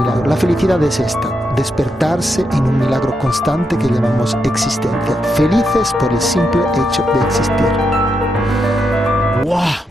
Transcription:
\new Staff \with { instrumentName = "Grand piano" } { \time 4/4 \key d \minor \tempo 4 = 102 << { r4. r16 cis'''8 r4. r16 | r4 r16 d'''8 r2 r16 | r4 r16 d'''8 r2 r16 | r4 r16 e'''8 r4. d'''8 r16 | } \\ { a,,16 e,16 a16 e'16 cis''16 a'16 e''8 e''16 cis'''16 a'16 cis''16 a16 e,16 a16 e,16 | d,16 a16 d''16 a'16 f''8 f''16 a'16 a,16 a16 d''16 a'16 f''16 d'''16 f''16 a'16 | bes,,16 bes16 d''16 bes'16 g''8 g''16 bes'16 f,16 bes16 d''16 bes'16 g''16 d'''16 g''16 bes'16 | g,,16 bes16 e''16 bes'16 g''8 g''16 bes'16 gis,,16 b16 d''16 b'16 e''8 e''16 b'16 | } >> }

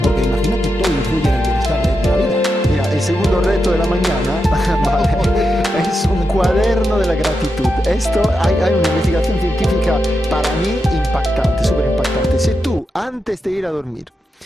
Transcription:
<<
  \new Staff \with { instrumentName = "Synth bell" } { \time 4/4 \key a \phrygian \tempo 4 = 75 r4. d''4. r8 d''8~ | d''4 r2. | g''4. a''4. g''4~ | g''8 r2. r8 | }
  \new Staff \with { instrumentName = "Soft synth lead" } { \time 4/4 \key a \phrygian r4. g''8 e''8 d''16 c''8. r8 | r4. a''8 f''4 g''8. r16 | r4. g''8 e''8 d''16 c''8. r8 | r4. g''8 e''8 d''8 c''8. r16 | }
  \new Staff \with { instrumentName = "Tine electric piano" } { \time 4/4 \key a \phrygian <g f' a' bes'>2 r8 <g f' a' c''>4. | <g f' a' bes'>2 r8 <g f' a' bes'>4. | <a g' b' c''>2 r8 <a g' a' c''>4. | <a g' b' c''>2 r8 <a g' a' c''>4. | }
  \new Staff \with { instrumentName = "String section" } { \time 4/4 \key a \phrygian <g bes f' a''>1~ | <g bes f' a''>1 | <a c' g'>1~ | <a c' g'>1 | }
  \new Staff \with { instrumentName = "808-style bass" } { \clef bass \time 4/4 \key a \phrygian g,,4. bes,,8. g,,8 r8 g,8. | g,,4. g,,8. g,,8. r8 g,,8 | a,,4. a,,8. e,4 a,,8. | a,,4. a,,8. a,,4 e,8. | }
  \new DrumStaff \with { instrumentName = "Drums" } \drummode { \time 4/4 <hh bd>16 hh16 hh16 hh16 <hc hh>16 hh16 <hh bd>16 hh16 hh16 <hh bd>16 <hh bd>8 <hc hh>16 <hh bd>16 hh8 | <hh bd>16 hh16 hh16 hh16 <hc hh>16 hh16 <hh bd>16 hh16 hh16 <hh bd>16 <hh bd>8 <hc hh>16 hh16 <hh bd>8 | <hh bd>16 hh16 hh16 hh16 <hc hh>16 hh16 <hh bd>16 hh16 hh16 <hh bd>16 <hh bd>8 <hc hh>16 <hh bd>16 hh8 | <hh bd>16 hh16 hh16 hh16 <hc hh>16 hh16 <hh bd>16 hh16 hh16 <hh bd>16 <hh bd>8 <hc hh>16 <hh bd>16 <hh hho bd>16 hh16 | }
>>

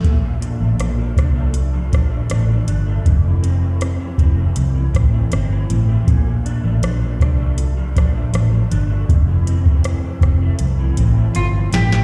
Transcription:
<<
  \new Staff \with { instrumentName = "Clean electric guitar" } { \time 4/4 \key bes \lydian \tempo 4 = 80 r1 | r1 | r1 | r2. f'8 g'8 | }
  \new Staff \with { instrumentName = "Clean electric guitar" } { \time 4/4 \key bes \lydian bes,16 f16 d'16 a16 d'16 f16 d'16 a8 f16 d'16 a16 d'16 f16 d'16 a16 | f,16 e16 c'16 a16 c'16 e16 c'16 a16 f,16 e16 c'16 a16 c'16 e16 c'16 a16 | bes,16 f16 d'16 a16 d'16 f16 d'16 a8 f16 d'16 a16 d'16 f16 d'16 a16 | f,16 e16 c'16 a16 c'16 e16 c'16 a16 f,16 e16 c'16 a16 c'16 e16 c'16 a16 | }
  \new Staff \with { instrumentName = "Fingered electric bass" } { \clef bass \time 4/4 \key bes \lydian bes,,8. a,,16 bes,,8 c,4 bes,,8 a,,8 g,,8 | f,,4~ f,,16 r16 f,,8 c,8 a,,8 g,,8 a,,8 | bes,,8. a,,16 bes,,8 c,4 bes,,8 a,,8 g,,8 | f,,4~ f,,16 r16 f,,8 c,8 a,,8 g,,8 a,,8 | }
  \new DrumStaff \with { instrumentName = "Drums" } \drummode { \time 4/4 <hh bd>8 hh8 <hh ss>8 <hh bd ss>8 hh8 <hh bd ss>8 <hh ss>8 hh8 | <hh bd>8 hh8 <hh ss>8 <hh bd>8 hh8 <hh bd ss>8 <hh ss>8 hh8 | <hh bd>8 hh8 <hh ss>8 <hh bd ss>8 hh8 <hh bd ss>8 <hh ss>8 hh8 | <hh bd>8 hh16 bd16 <hh ss>8 <hh bd ss>8 hh8 hh8 hh8 <hh sn>16 sn16 | }
>>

